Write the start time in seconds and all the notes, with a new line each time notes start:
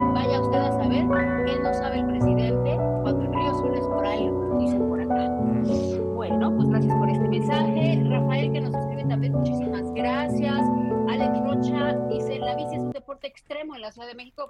Already playing: A1 E2 B3 C#4 B4 C#5 F#5 B5
0.25 B3 B4
0.53 C#4 C#5 F#5
0.81 E2
1.10 C#5 C#6 F#6
1.16 A6 B6
1.38 B4
1.65 C#5 F#5
1.92 E2
2.21 B1 D5
2.49 B4
2.78 D4 D5 E5
3.05 F#2 C#4
3.35 D4 B5
3.62 C#4 B4
3.91 D4 D5 E5
4.20 F#2
4.51 E2 D5
4.80 A4
5.09 B3 D5 F#5
5.39 B2 A3
5.69 F#2 C#5
5.99 A4
6.30 A3 C#5 G#5
6.59 C#3 G#3
6.90 A3 A5
7.21 G#3 A4
7.52 A3 C#5 G#5
7.80 C#3
8.12 C#5
8.42 A4
8.74 C#5 G#5
9.04 C#3
9.34 E2 D5
9.67 A4
9.98 B3 D5 F#5
10.29 B2 A3
10.58 B3 A5
10.90 A3 A4
11.19 B3 D5 F#5
11.51 B2
11.80 D5
12.11 A4
12.42 D5 F#5
12.73 B2